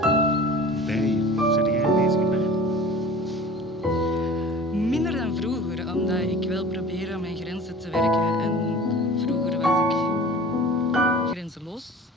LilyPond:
<<
  \new Staff \with { instrumentName = "Grand piano" } { \time 4/4 \key a \major \tempo 4 = 65 <e'' e'''>4. <d'' d'''>8 <a' a''>2 | <b' b''>2.~ <b' b''>8 r8 | <b' e'' gis'' b''>2 <cis'' fis'' a'' cis'''>4. <fis'' b'' d''' fis'''>8 | }
  \new Staff \with { instrumentName = "Grand piano" } { \clef bass \time 4/4 \key a \major d,4 a,4 <fis a cis' fis'>2 | e,4 b,4 <fis gis cis' fis'>2 | a,8 gis8 b8 cis'8 e8 gis8 b8 cis'8 | }
>>